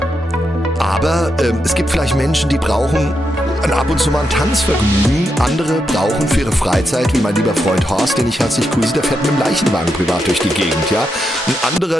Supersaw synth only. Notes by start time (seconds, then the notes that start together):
0.01 E3 E4 A4 D5 F#5
1.69 D4 A4 C#5 E5 F#5
3.37 C#4 A4 B4 E5 G#5
5.05 D3 D4 C#5 E5 F#5
5.26 D3 D4 C#5 E5 A5
5.37 D3 D4 C#5 E5 A5
5.58 D3 D4 C#5 E5 F#5
5.68 D3 D4 C#5 E5 A5
5.89 D3 D4 C#5 E5 A5
6.10 D3 D4 C#5 E5 F#5
6.21 D3 D4 C#5 E5 F#5
6.31 D3 D4 C#5 E5 F#5
6.52 D3 D4 C#5 E5 B5
6.73 E3 E4 A4 D5 F#5
6.94 E3 E4 A4 D5 G#5
7.05 E3 E4 A4 D5 G#5
7.26 E3 E4 A4 D5 F#5
7.36 E3 E4 A4 D5 G#5
7.57 E3 E4 A4 D5 G#5
7.78 E3 E4 A4 D5 F#5
7.89 E3 E4 A4 D5 F#5
7.99 E3 E4 A4 D5 F#5
8.19 E3 E4 A4 D5 A5
8.40 D3 D4 C#5 E5 F#5
8.61 D3 D4 C#5 E5 A5
8.72 D3 D4 C#5 E5 A5
8.94 D3 D4 C#5 E5 F#5
9.03 D3 D4 C#5 E5 A5
9.24 D3 D4 C#5 E5 A5
9.45 D3 D4 C#5 E5 F#5
9.56 D3 D4 C#5 E5 F#5
9.66 D3 D4 C#5 E5 F#5
9.88 D3 D4 C#5 E5 B5
10.09 C#4 A4 B4 E5 G#5
10.29 C#4 A4 B4 E5 A5
10.41 C#4 A4 B4 E5 A5
10.61 C#4 A4 B4 E5 G#5
10.71 C#4 A4 B4 E5 A5
10.92 C#4 A4 B4 E5 A5
11.13 C#4 A4 B4 E5 A5
11.34 C#4 A4 B4 E5 B5
11.45 C#4 A4 B4 E5 A5
11.55 C#4 A4 B4 E5 A5